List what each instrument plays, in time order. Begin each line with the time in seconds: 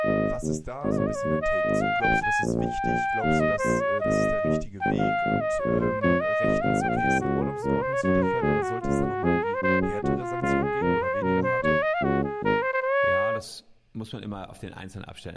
Already playing: trumpet D#5
0.04 tuba G#1
0.43 tuba D#2
0.82 tuba G#1, trumpet C#5
0.92 trumpet D#5
0.98 trumpet C#5
1.07 trumpet D#5
1.15 trumpet C#5
1.25 tuba D#2
1.42 trumpet D#5
1.64 tuba G#1
1.81 trumpet F5
2.01 tuba A1, trumpet G5
2.22 trumpet G#5
2.42 tuba A#1
2.60 trumpet G5
2.83 tuba A#1
3.21 tuba D#2, trumpet F5
3.40 trumpet D#5
3.59 trumpet C5
3.65 tuba A#1
3.80 trumpet C#5
4.00 trumpet D#5
4.04 tuba G#1
4.44 tuba D#2
4.81 tuba G#1, trumpet G5
4.99 trumpet F5
5.25 tuba G#1
5.41 trumpet D#5
5.59 trumpet C#5
5.65 tuba A#1
5.81 trumpet C5
6.02 tuba F2, trumpet C#5
6.21 trumpet D#5
6.43 tuba G#1
6.61 tuba G#1, trumpet F5
6.81 tuba A#1, trumpet G5
6.89 trumpet F5
6.97 trumpet G5
7.03 tuba C2
7.21 tuba C#2, trumpet F#4
7.42 trumpet G#4
7.62 tuba C#2, trumpet A#4
7.82 trumpet C5
7.93 trumpet C#5
8.03 tuba F#2, trumpet C#5
8.23 trumpet A#4
8.42 tuba D2, trumpet G#4
8.62 trumpet F#4
8.81 tuba C#2, trumpet F4
9.03 trumpet F#4
9.24 tuba F2, trumpet G#4
9.43 trumpet A#4
9.54 trumpet C5
9.63 tuba F#2, trumpet C5
9.82 trumpet G#4
10.03 tuba C#2, trumpet F#4
10.17 trumpet F#4
10.21 trumpet F4
10.42 tuba C#2, trumpet F4
10.63 trumpet G#4
10.81 tuba F2, trumpet A#4
11.03 trumpet C5
11.14 trumpet C#5
11.21 tuba F#2, trumpet A#4
11.43 trumpet C5
11.63 tuba D#2, trumpet C#5
11.83 trumpet D#5
11.94 trumpet F5
12.01 tuba C#2, trumpet F#4
12.24 trumpet G#4
12.42 tuba G#1, trumpet A#4
12.62 trumpet C5
12.73 trumpet C5
12.82 trumpet C#5